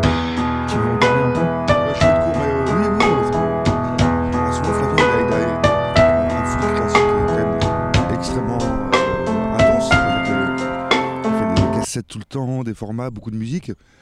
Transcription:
<<
  \new Staff \with { instrumentName = "Grand piano" } { \time 6/8 \key e \phrygian \tempo 4. = 61 r4. b'4 d''8 | e''4. gis'4 r8 | r4. b'4 d''8 | e''4. gis'4 r8 |
r4. c''4 e''8 | f''4. a'4 r8 | }
  \new Staff \with { instrumentName = "Grand piano" } { \clef bass \time 6/8 \key e \phrygian e,8 b,8 gis8 b,8 e8 b,8 | e,8 b,8 gis8 b,8 e8 b,8 | e,8 b,8 gis8 b,8 e8 b,8 | e,8 b,8 gis8 b,8 e8 b,8 |
f,8 c8 c'8 c8 a8 c8 | f,8 c8 c'8 c8 a8 c8 | }
  \new DrumStaff \with { instrumentName = "Drums" } \drummode { \time 6/8 <cymc bd>8 hh8 hh8 <hh ss>8 hh8 <hh bd>8 | <hh bd>8 hh8 hh8 <hh ss>8 hh8 <hh bd>8 | <hh bd>8 hh8 hh8 <hh ss>8 hh8 <hh bd>8 | <hh bd>8 hh8 hh8 <hh ss>8 hh8 <hh bd>8 |
<hh bd>8 hh8 hh8 <hh ss>8 hh8 <hh bd>8 | <hh bd>8 hh8 hh8 <hh ss>8 hh8 <hh bd>8 | }
>>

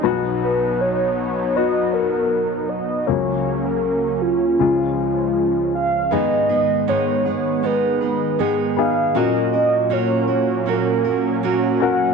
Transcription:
<<
  \new Staff \with { instrumentName = "Soft synth lead" } { \time 4/4 \key fis \major \tempo 4 = 79 r8 b'8 cis''4 dis''8 ais'4 dis''8 | cis''8. ais'8. eis'2 eis''8 | dis''4 cis''4 b'4 gis'8 eis''8 | dis''4 cis''4 ais'4 fis'8 fis''8 | }
  \new Staff \with { instrumentName = "Grand piano" } { \time 4/4 \key fis \major <b dis' fis'>2 <b dis' fis'>2 | <fis ais cis'>2 <gis cis' eis'>2 | <b dis' gis'>2 r4. <b dis' gis'>8 | <cis' fis' ais'>2 r4. <cis' fis' ais'>8 | }
  \new Staff \with { instrumentName = "Grand piano" } { \clef bass \time 4/4 \key fis \major <b,, b,>1 | <cis, cis>2 <cis, cis>2 | gis,4. r2 r8 | ais,4. r2 r8 | }
  \new Staff \with { instrumentName = "Steel-string acoustic guitar" } { \time 4/4 \key fis \major r1 | r1 | <gis, dis gis b dis' gis'>8 <gis b dis' gis'>8 <gis, dis gis b dis' gis'>8 <gis b dis' gis'>8 <gis b dis' gis'>8 <gis b dis' gis'>8 <gis, dis gis b dis' gis'>4 | <ais cis' fis' ais'>8 <cis' fis' ais'>8 <ais cis' fis' ais'>8 <cis' fis' ais'>8 <ais cis' fis' ais'>8 <cis' fis' ais'>8 <ais cis' fis' ais'>4 | }
  \new Staff \with { instrumentName = "Analog synth pad" } { \clef bass \time 4/4 \key fis \major << { r1 | cis'1 | b1 | cis'1 | } \\ { <fis b dis'>1 | <cis fis ais>2 <eis gis>2 | <dis gis>1 | <ais, fis ais>1 | } >> }
>>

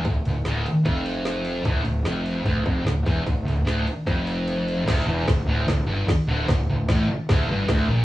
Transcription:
<<
  \new Staff \with { instrumentName = "Distorted electric guitar" } { \clef bass \time 4/4 \key d \minor \tempo 4 = 150 d,8 d,8 d,8 r8 f,2 | d,8 d,8 f,4 d,8 f,8 d,8 e,8 | d,8 d,8 d,8 r8 f,2 | d,8 e,8 d,8 d,8 d,8 g,8 r8 d,8 |
d,8 d,8 a,8 r8 d,8 g,8 d,8 bes,8 | }
  \new Staff \with { instrumentName = "Fingered electric bass" } { \clef bass \time 4/4 \key d \minor d,,8 d,,8 d,,8 r8 f,,2 | d,,8 d,,8 f,,4 d,,8 f,,8 d,,8 e,,8 | d,,8 d,,8 d,,8 r8 f,,2 | d,,8 e,,8 d,,8 d,,8 d,,8 g,,8 r8 d,,8 |
d,,8 d,,8 a,,8 r8 d,,8 g,,8 d,,8 bes,,8 | }
  \new DrumStaff \with { instrumentName = "Drums" } \drummode { \time 4/4 <bd cymr>8 cymr8 <cymr sn>8 cymr8 <bd cymr>8 cymr8 <cymr sn>8 cymr8 | <bd cymr>8 cymr8 <cymr sn>8 cymr8 <bd cymr>8 <bd cymr>8 <cymr sn>8 <bd cymr>8 | <bd cymr>8 cymr8 <cymr sn>8 cymr8 <bd cymr>8 cymr8 cymr8 cymr8 | <cymc bd sn>4 <cymc bd sn>4 <cymc bd sn>4 <cymc bd sn>4 |
<cymc bd sn>4 <cymc bd sn>4 <cymc bd sn>4 <cymc bd sn>4 | }
>>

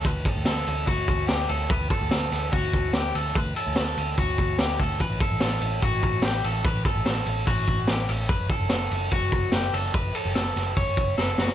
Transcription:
<<
  \new Staff \with { instrumentName = "Clean electric guitar" } { \time 4/4 \key d \major \tempo 4 = 146 b'8 a'8 a'4 fis'4 g'8 a'8 | b'8 a'8 a'4 fis'4 g'8 a'8 | b'8 a'8 a'4 fis'4 g'8 a'8 | b'8 a'8 a'4 fis'4 g'8 a'8 |
b'8 a'8 a'4 fis'4 g'8 a'8 | b'8 a'8 a'4 fis'4 g'8 a'8 | b'8 a'8 a'4 cis''4 a'8 fis'8 | }
  \new Staff \with { instrumentName = "Picked electric bass" } { \clef bass \time 4/4 \key d \major d,8 r16 d,16 d,8 d,8 d,8 d,8 d,8 d,8 | d,8 r16 d,16 d,8 d,8 d,8 d,8 d,8 d,8 | d,8 r16 d,16 d,8 d,8 d,8 d,8 d,8 d,8 | a,,8 r16 a,,16 a,,8 a,,8 a,,8 a,,8 a,,8 a,,8 |
a,,8 r16 a,,16 a,,8 a,,8 a,,8 a,,8 a,,8 a,,8 | fis,,8 r16 fis,,16 fis,,8 fis,,8 fis,,8 fis,,8 fis,,8 fis,,8 | fis,,8 r16 fis,,16 fis,,8 fis,,8 fis,,8 fis,,8 fis,,8 fis,,8 | }
  \new DrumStaff \with { instrumentName = "Drums" } \drummode { \time 4/4 <hhp bd cymr>8 <bd cymr>8 <cymr sn>8 cymr8 <bd cymr>8 <bd cymr>8 <cymr sn>8 <hho cymr>8 | <hhp bd cymr>8 <bd cymr>8 <cymr sn>8 <cymr sn>8 <bd cymr>8 <bd cymr>8 <cymr sn>8 <hho cymr>8 | <hhp bd cymr>8 cymr8 <cymr sn>8 cymr8 <bd cymr>8 <bd cymr>8 <cymr sn>8 <hho bd cymr>8 | <hhp bd cymr>8 <bd cymr>8 <cymr sn>8 cymr8 <bd cymr>8 <bd cymr>8 <cymr sn>8 <hho cymr>8 |
<hhp bd cymr>8 <bd cymr>8 <cymr sn>8 cymr8 <bd cymr>8 <bd cymr>8 <cymr sn>8 <hho cymr>8 | <hhp bd cymr>8 <bd cymr>8 <cymr sn>8 cymr8 <bd cymr>8 <bd cymr>8 <cymr sn>8 <hho cymr>8 | <hhp bd cymr>8 cymr8 <cymr sn>8 <cymr sn>8 <bd cymr>8 <bd cymr>8 sn8 sn16 sn16 | }
>>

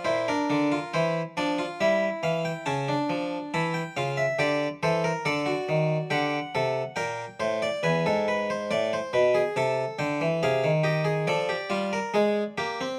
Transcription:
<<
  \new Staff \with { instrumentName = "Harpsichord" } { \time 3/4 \key bes \major \tempo 4 = 69 << { c''16 bes'8. c''8 d''8 e''8 f''16 g''16 | a''4 a''16 g''16 f''16 e''16 d''8 c''8 | d''4 fis''4 g''4 | gis''2 a''8 g''8 |
\key f \dorian f''8 ees''8 d''2 | } \\ { e'16 d'16 d'16 f'16 e'8 d'16 f'16 e'4 | cis'16 d'8. e'8 f'8 g'8 a'16 bes'16 | a'16 fis'8. g'8 a'8 bes'8 c''16 d''16 | b'16 a'16 b'16 c''16 d''16 c''16 b'16 gis'16 a'4 |
aes'8 g'16 aes'16 a'16 g'16 f'16 bes'16 aes'8 g'8 | } >> }
  \new Staff \with { instrumentName = "Harpsichord" } { \clef bass \time 3/4 \key bes \major bes,8 d8 e8 f8 g8 e8 | cis8 f8 e8 cis8 d8 e8 | d8 ees8 d8 c8 bes,8 a,8 | e,16 gis,8. a,8 b,8 c8 d16 e16 |
\key f \dorian c16 ees8. f8 g8 aes8 bes16 c'16 | }
>>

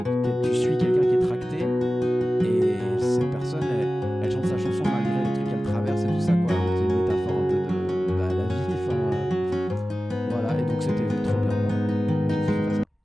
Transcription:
\new Staff \with { instrumentName = "Steel-string acoustic guitar" } { \time 4/4 \key fis \major \tempo 4 = 75 << { r16 fis'16 dis'16 fis'8 fis'8 dis'8 fis'16 dis'16 fis'8 fis'8. | r16 fis'16 cis'16 fis'8 fis'8 cis'16 <gis cis' eis' gis'>16 eis'16 cis'16 eis'8 eis'8. | <fis cis' fis' ais'>16 fis'16 cis'16 fis'8 fis'8 cis'8 fis'16 cis'16 fis'8 fis'8 cis'16 | r16 dis'16 b16 dis'8 dis'8 b8 dis'16 b16 dis'8 dis'8 b16 | } \\ { b,4 fis8 fis8 b,4 fis8 ais,16 b,16 | cis4 gis,8 fis8 cis4 gis,8 dis16 eis16 | fis,4 cis8 fis8 fis,4 cis8 fis8 | gis,4 dis8 gis8 gis,4 dis8 gis8 | } >> }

